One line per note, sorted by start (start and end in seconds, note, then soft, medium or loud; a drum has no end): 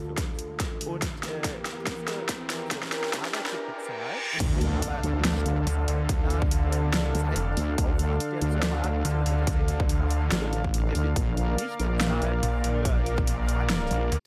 0.00 0.99 D2 medium
0.00 0.99 D3 medium
0.00 0.99 F4 medium
0.00 0.99 A4 medium
0.00 riser medium
0.18 kick medium
0.18 snare medium
0.18 closed hi-hat medium
0.39 closed hi-hat medium
0.60 kick medium
0.60 snare medium
0.60 closed hi-hat medium
0.81 open hi-hat medium
1.02 4.37 E2 medium
1.02 4.37 E3 medium
1.02 4.37 G4 medium
1.02 4.37 A#4 medium
1.02 kick medium
1.02 snare medium
1.02 closed hi-hat medium
1.23 snare medium
1.23 closed hi-hat medium
1.44 kick medium
1.44 snare medium
1.44 closed hi-hat medium
1.65 snare medium
1.65 closed hi-hat medium
1.87 kick medium
1.87 snare medium
1.87 closed hi-hat medium
2.08 snare medium
2.08 closed hi-hat medium
2.29 kick loud
2.29 snare medium
2.29 closed hi-hat medium
2.50 snare medium
2.50 open hi-hat medium
2.71 kick loud
2.71 snare medium
2.71 closed hi-hat medium
2.83 snare medium
2.92 snare medium
2.92 closed hi-hat medium
3.04 snare medium
3.13 kick loud
3.13 snare loud
3.13 closed hi-hat medium
3.25 snare medium
3.34 snare loud
3.34 closed hi-hat medium
3.46 snare medium
3.56 reverse cymbal medium
4.40 4.81 D2 loud
4.40 11.12 D3 medium
4.40 11.12 D4 medium
4.40 11.12 A4 medium
4.40 14.20 F5 medium
4.40 kick loud
4.40 closed hi-hat medium
4.40 crash loud
4.40 impact medium
4.61 closed hi-hat medium
4.82 closed hi-hat medium
5.03 5.44 D2 loud
5.03 closed hi-hat medium
5.25 snare loud
5.25 closed hi-hat medium
5.46 5.65 D2 loud
5.46 closed hi-hat medium
5.67 5.86 D2 loud
5.67 closed hi-hat medium
5.88 6.50 D2 loud
5.88 open hi-hat loud
6.09 kick loud
6.09 closed hi-hat medium
6.30 closed hi-hat medium
6.42 kick loud
6.51 6.95 D2 loud
6.51 closed hi-hat medium
6.72 closed hi-hat medium
6.94 7.13 C#2 loud
6.94 snare loud
6.94 closed hi-hat medium
7.15 7.34 D2 loud
7.15 closed hi-hat medium
7.36 7.55 F1 loud
7.36 closed hi-hat medium
7.57 7.77 D2 medium
7.57 open hi-hat medium
7.78 8.19 D2 loud
7.78 kick loud
7.78 closed hi-hat medium
7.99 closed hi-hat medium
8.20 closed hi-hat medium
8.42 8.82 D2 medium
8.42 closed hi-hat medium
8.63 snare loud
8.63 closed hi-hat medium
8.84 9.03 D2 loud
8.84 closed hi-hat medium
9.05 9.24 D2 medium
9.05 closed hi-hat medium
9.26 9.88 D2 loud
9.26 open hi-hat medium
9.47 kick loud
9.47 closed hi-hat medium
9.68 closed hi-hat medium
9.80 kick loud
9.89 10.30 D2 loud
9.89 closed hi-hat medium
10.11 closed hi-hat soft
10.32 10.94 A1 medium
10.32 snare loud
10.32 closed hi-hat medium
10.53 closed hi-hat medium
10.64 kick medium
10.74 closed hi-hat medium
10.95 11.15 D2 loud
10.95 open hi-hat medium
11.16 11.57 A#1 loud
11.16 14.20 A#3 medium
11.16 14.20 A#4 medium
11.16 14.20 D5 medium
11.16 kick loud
11.16 closed hi-hat medium
11.37 closed hi-hat medium
11.58 closed hi-hat medium
11.80 12.20 A#1 loud
11.80 closed hi-hat soft
12.01 snare loud
12.01 closed hi-hat medium
12.22 12.41 A#1 loud
12.22 closed hi-hat medium
12.43 12.63 A#1 loud
12.43 closed hi-hat medium
12.64 13.26 A#1 loud
12.64 open hi-hat medium
12.85 kick loud
12.85 closed hi-hat medium
13.06 closed hi-hat medium
13.18 kick loud
13.27 13.89 A#1 loud
13.27 closed hi-hat medium
13.49 closed hi-hat medium
13.70 snare loud
13.70 closed hi-hat medium
13.91 14.10 A#1 loud
13.91 closed hi-hat medium
14.12 14.20 D2 loud
14.12 closed hi-hat medium